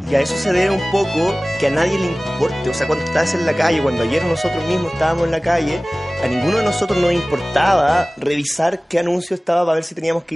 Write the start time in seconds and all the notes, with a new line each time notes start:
0.03 E2 E3 B3 G#4
0.08 D#4
0.19 B4 D#5
0.28 D#2 E3 B3 D#4 G#4 B4 E5
0.44 D#5 F#5
0.53 C#2 E3 B3 D#4 G#4 D#5 F#5
0.68 B3 D#4 G#4 E5 G#5
0.77 B1 E3 B3 D#4 G#4 G#5 B5
0.94 F#5 A5
1.03 A1 C#3 E3 A3 C#4 G#4 E5 A5
1.18 E5 G#5
1.27 G#1 C#3 E3 A3 C#4 G#4 C#5 F#5
1.42 C#5 E5
1.51 A1 C#3 E3 A3 C#4 G#4
1.67 A3 C#4 G#4
1.76 C#2 C#3 E3 A3 C#4 E4 G#4 A4
1.90 A4 C#5
1.99 B1 B2 E3 A3 E4 F#4
2.18 B4 D#5
2.24 C2 B2 E3 A3 E4 F#4
2.43 A4 C#5
2.48 C#2 B2 E3 A3 E4 F#4 B4
2.62 A3 E4 F#4 E5
2.69 C#5
2.73 D#2 B2 E3 A3 E4 F#4
2.89 B4 E5
2.97 E2 E3 B3 D#4 G#4
3.22 F#2 E3 B3 D#4 G#4
3.47 G#2 E3 B3 D#4 G#4
3.61 B3 D#4 G#4
3.72 E2 E3 B3 D#4 G#4 B4
3.85 A4 D#5
3.95 F#1 C#3 E3 A3 C#4 F#4
4.10 C#5 E5
4.20 C#3 E3 A3 C#4 F#4
4.36 D#5 F#5
4.44 G#1 D#3 F#3 B3 D#4 G#4
4.59 B3 D#4 G#4 B4 D#5
4.70 D#3 F#3 B3 D#4 G#4
4.85 G#4 C#5
4.93 C#2 C#3 G#3 B3
4.97 F4 G#4
5.18 C#3 G#3 B3 F4 G#4
5.42 B1 B2 F#3 A3 D#4 F#4
5.58 A3 D#4 F#4
5.68 B2 F#3 A3 D#4 F#4 A4
5.83 A4 C#5
5.92 F#1 C#3 E3 A3 C#4 F#4
6.07 C#5 E5
6.17 C#3 E3 A3 C#4 F#4
6.32 D#5 F#5
6.40 G#1 D#3 F#3 B3 D#4 G#4 D#5 G#5
6.54 B3 D#4 G#4 D#5 F#5
6.66 D#3 F#3 B3 D#4 G#4
6.89 C#2 C#3 G#3 B3 F4 G#4 C#5 F5
7.14 C#3 G#3 B3 F4 G#4 B4 D#5
7.27 A4 C#5
7.38 B1 B2 F#3 A3 D#4 F#4 B4 D#5
7.53 A3 D#4 F#4
7.66 B2 F#3 A3 D#4 F#4
7.87 E2 E3 B3 D#4 G#4 B4
7.92 E5